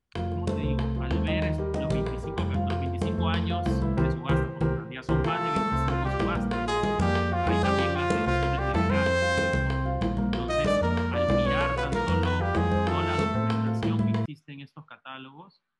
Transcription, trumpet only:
0, 0, Header, 1, 2, 480
1, 0, Start_track
1, 0, Tempo, 317965
1, 231, Time_signature, 4, 2, 24, 8
1, 21522, End_track
2, 0, Start_track
2, 0, Title_t, "Trumpet"
2, 0, Program_c, 0, 56
2, 7951, Note_on_c, 0, 69, 92
2, 8903, Note_on_c, 0, 65, 80
2, 8925, Note_off_c, 0, 69, 0
2, 9130, Note_off_c, 0, 65, 0
2, 9136, Note_on_c, 0, 67, 79
2, 9573, Note_off_c, 0, 67, 0
2, 9845, Note_on_c, 0, 65, 85
2, 10064, Note_off_c, 0, 65, 0
2, 10081, Note_on_c, 0, 68, 81
2, 10524, Note_off_c, 0, 68, 0
2, 10585, Note_on_c, 0, 67, 89
2, 11072, Note_on_c, 0, 65, 80
2, 11095, Note_off_c, 0, 67, 0
2, 11311, Note_on_c, 0, 68, 93
2, 11333, Note_off_c, 0, 65, 0
2, 11526, Note_off_c, 0, 68, 0
2, 11535, Note_on_c, 0, 67, 87
2, 12015, Note_on_c, 0, 65, 88
2, 12038, Note_off_c, 0, 67, 0
2, 12469, Note_off_c, 0, 65, 0
2, 12479, Note_on_c, 0, 65, 84
2, 12962, Note_on_c, 0, 67, 82
2, 12984, Note_off_c, 0, 65, 0
2, 13184, Note_off_c, 0, 67, 0
2, 13193, Note_on_c, 0, 69, 86
2, 13439, Note_on_c, 0, 72, 101
2, 13462, Note_off_c, 0, 69, 0
2, 15352, Note_off_c, 0, 72, 0
2, 15838, Note_on_c, 0, 75, 90
2, 16056, Note_off_c, 0, 75, 0
2, 16098, Note_on_c, 0, 74, 94
2, 16307, Note_off_c, 0, 74, 0
2, 16349, Note_on_c, 0, 70, 86
2, 16806, Note_on_c, 0, 74, 99
2, 16828, Note_off_c, 0, 70, 0
2, 17302, Note_on_c, 0, 73, 95
2, 17325, Note_off_c, 0, 74, 0
2, 17765, Note_off_c, 0, 73, 0
2, 17776, Note_on_c, 0, 71, 80
2, 17877, Note_off_c, 0, 71, 0
2, 18030, Note_on_c, 0, 70, 84
2, 18457, Note_off_c, 0, 70, 0
2, 18490, Note_on_c, 0, 71, 80
2, 18741, Note_on_c, 0, 67, 79
2, 18764, Note_off_c, 0, 71, 0
2, 18975, Note_on_c, 0, 68, 90
2, 18998, Note_off_c, 0, 67, 0
2, 19451, Note_on_c, 0, 69, 89
2, 19473, Note_off_c, 0, 68, 0
2, 20880, Note_off_c, 0, 69, 0
2, 21522, End_track
0, 0, End_of_file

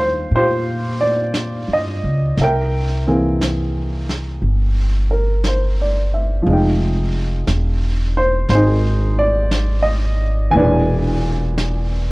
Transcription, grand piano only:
0, 0, Header, 1, 2, 480
1, 0, Start_track
1, 0, Tempo, 1023891
1, 1113, Time_signature, 4, 2, 24, 8
1, 5677, End_track
2, 0, Start_track
2, 0, Title_t, "Grand piano"
2, 0, Program_c, 0, 0
2, 0, Control_c, 0, 64, 127
2, 0, Note_on_c, 0, 51, 44
2, 0, Note_on_c, 0, 55, 37
2, 0, Note_on_c, 0, 60, 37
2, 0, Note_on_c, 0, 65, 48
2, 0, Note_on_c, 0, 72, 65
2, 156, Note_off_c, 0, 72, 0
2, 159, Note_off_c, 0, 65, 0
2, 165, Note_on_c, 0, 67, 48
2, 166, Note_on_c, 0, 65, 53
2, 167, Note_on_c, 0, 72, 77
2, 460, Note_off_c, 0, 72, 0
2, 472, Note_on_c, 0, 74, 78
2, 801, Note_off_c, 0, 74, 0
2, 813, Note_on_c, 0, 75, 66
2, 1103, Note_off_c, 0, 51, 0
2, 1103, Note_off_c, 0, 67, 0
2, 1104, Note_off_c, 0, 65, 0
2, 1113, Note_off_c, 0, 55, 0
2, 1120, Control_c, 0, 64, 0
2, 1122, Note_off_c, 0, 60, 0
2, 1129, Note_on_c, 0, 76, 56
2, 1133, Note_on_c, 0, 70, 58
2, 1134, Note_off_c, 0, 75, 0
2, 1142, Note_on_c, 0, 79, 81
2, 1211, Control_c, 0, 64, 127
2, 1438, Note_on_c, 0, 52, 43
2, 1438, Note_on_c, 0, 58, 38
2, 1439, Note_on_c, 0, 60, 40
2, 1445, Note_on_c, 0, 68, 42
2, 2388, Note_off_c, 0, 70, 0
2, 2395, Note_on_c, 0, 70, 40
2, 2566, Note_on_c, 0, 72, 46
2, 2638, Note_off_c, 0, 70, 0
2, 2726, Note_on_c, 0, 74, 47
2, 2853, Note_off_c, 0, 72, 0
2, 2853, Note_off_c, 0, 76, 0
2, 2859, Note_off_c, 0, 79, 0
2, 2878, Note_on_c, 0, 76, 42
2, 2963, Note_off_c, 0, 74, 0
2, 3011, Note_on_c, 0, 53, 51
2, 3027, Note_off_c, 0, 52, 0
2, 3027, Note_off_c, 0, 58, 0
2, 3027, Note_off_c, 0, 60, 0
2, 3027, Note_on_c, 0, 56, 46
2, 3030, Note_off_c, 0, 68, 0
2, 3030, Control_c, 0, 64, 0
2, 3045, Note_on_c, 0, 63, 45
2, 3061, Note_on_c, 0, 79, 55
2, 3115, Control_c, 0, 64, 127
2, 3117, Note_off_c, 0, 76, 0
2, 3831, Note_on_c, 0, 72, 72
2, 3978, Note_off_c, 0, 72, 0
2, 3985, Note_on_c, 0, 72, 74
2, 4002, Note_off_c, 0, 63, 0
2, 4007, Note_on_c, 0, 68, 54
2, 4009, Note_on_c, 0, 63, 56
2, 4307, Note_on_c, 0, 74, 81
2, 4312, Note_off_c, 0, 72, 0
2, 4606, Note_on_c, 0, 75, 69
2, 4607, Note_off_c, 0, 74, 0
2, 4924, Note_on_c, 0, 52, 50
2, 4928, Note_on_c, 0, 80, 85
2, 4936, Note_on_c, 0, 46, 43
2, 4937, Note_off_c, 0, 53, 0
2, 4940, Note_off_c, 0, 63, 0
2, 4940, Note_off_c, 0, 68, 0
2, 4945, Note_off_c, 0, 56, 0
2, 4946, Note_off_c, 0, 75, 0
2, 4949, Control_c, 0, 64, 0
2, 4954, Note_on_c, 0, 74, 65
2, 4956, Note_on_c, 0, 62, 42
2, 4956, Note_on_c, 0, 71, 62
2, 4963, Note_off_c, 0, 79, 0
2, 4974, Note_on_c, 0, 68, 56
2, 5044, Control_c, 0, 64, 127
2, 5677, Note_off_c, 0, 46, 0
2, 5677, Note_off_c, 0, 52, 0
2, 5677, Note_off_c, 0, 62, 0
2, 5677, Note_off_c, 0, 68, 0
2, 5677, Note_off_c, 0, 71, 0
2, 5677, Note_off_c, 0, 74, 0
2, 5677, Note_off_c, 0, 80, 0
2, 5677, End_track
0, 0, End_of_file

